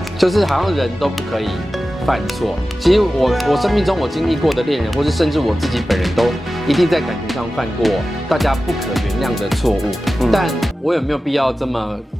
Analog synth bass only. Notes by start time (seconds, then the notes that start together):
Already playing: F#2
0.35 F#2
0.63 F#2
1.04 F#2
1.46 F#2
1.74 B1
2.02 B1
2.57 B1
2.85 B1
3.27 B1
3.68 B1
3.96 E2
4.24 E2
4.79 E2
5.07 E2
5.49 E2
5.90 E2